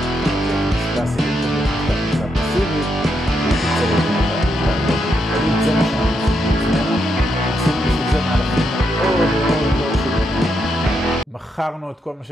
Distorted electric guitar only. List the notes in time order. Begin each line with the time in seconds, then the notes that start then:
Already playing: E2 B2 E3
0.26 G2 D3 G3
0.73 A2 E3 A3
0.95 E2 B2
1.18 D3 A3 D4
1.66 G2 D3 G3
1.88 A2 E3 A3
2.13 E2 B2
2.36 D3 A3 D4
2.58 G2 D3 G3
3.05 E2 B2 E3
3.28 D3 A3 D4
3.52 E3 G#3 B3 E4
3.75 G#3 B3 E4
3.96 E3 G#3 B3 E4
4.19 G#3 B3 E4
4.89 E3 G#3 B3 E4
5.13 A2 E3 A3 C#4 E4
5.37 A2 E3 A3 C#4 E4
5.60 A3 C#4 E4
5.82 A2 E3 A3 C#4 E4
6.06 A3 C#4 E4
6.74 E3 A3 C#4 E4
6.98 A3 C#4 E4
7.21 B2 D#3 F#3 B3 F#4
7.43 F#3 B3 F#4
7.66 B2 D#3 F#3 B3 F#4
7.88 F#3 B3 F#4
8.58 D#3 F#3 B3 F#4
8.81 A2 E3 A3 C#4 E4
9.03 A2 E3 A3 C#4 E4
9.27 A3 C#4 E4
9.49 A2 E3 A3 C#4 E4
9.74 A3 C#4 E4
10.43 E3 A3 C#4 E4
10.65 A3 C#4 E4
10.87 E3 G#3 B3 E4
11.09 G#3 B3 E4